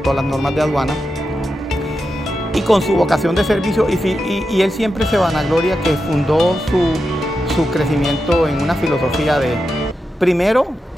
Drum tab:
CC |------|------|------|x-----|
RD |------|------|------|-xxxxx|
HH |xxxxxx|xxxxxx|xxx---|------|
SD |---o--|---o--|------|---o--|
BD |o-----|o--o--|o-----|o--o--|

CC |------|------|
RD |xxxxxx|xxxxxx|
HH |------|------|
SD |---o--|---o--|
BD |o--o--|o--o--|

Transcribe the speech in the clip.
todas las normas de aduana. Y con su vocación de servicio, y, él siempre se vanagloria que fundó su, su crecimiento en una filosofía de, primero,